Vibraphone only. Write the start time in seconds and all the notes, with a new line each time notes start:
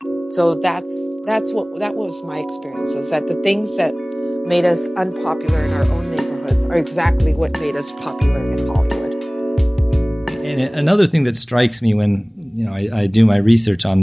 0.01 C#4 E4 F#4 B4
0.05 C#5
1.22 C#4 E4 F#4 B4
1.27 C#5
2.08 B5
2.28 F#5
2.61 E5
2.73 B3 C#4 F#4 A4
2.77 D4 C#5
3.95 B3 D4 F#4 A4
4.00 C#5
4.45 B3 D4 F#4 A4
4.49 D5
5.12 B3 D4 F#4 A4
5.17 B4
5.47 B3 C#4 E4 F#4
5.51 C#5
6.01 B3 C#4 E4 F#4
6.05 B4
7.54 E5 C#6
7.73 B5
7.88 F#5
8.08 E5
8.20 B3 D4 F#4 A4
8.25 C#5
8.74 B3 D4 F#4 A4
8.79 C#5
9.23 B3 D4 F#4 A4
9.27 E5
9.91 B3 D4 F#4 A4
9.96 C#5